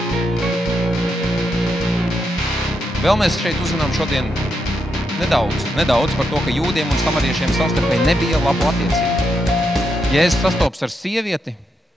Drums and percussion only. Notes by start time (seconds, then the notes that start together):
6.91 kick, crash
7.20 kick, ride
7.48 kick, snare, ride
7.76 kick, ride
8.04 kick, ride
8.33 kick, ride
8.61 kick, snare, ride
8.90 kick, ride
9.18 kick, ride
9.47 kick, ride
9.76 kick, snare, ride
10.04 kick, ride
10.32 kick, ride
10.61 kick, ride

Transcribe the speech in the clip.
Vēl mēs šeit uzzinām šodien nedaudz, nedaudz par to, ka jūdiem un samariešiem savstarpēji nebija labu attiecību. Jēzus sastopas ar sievieti,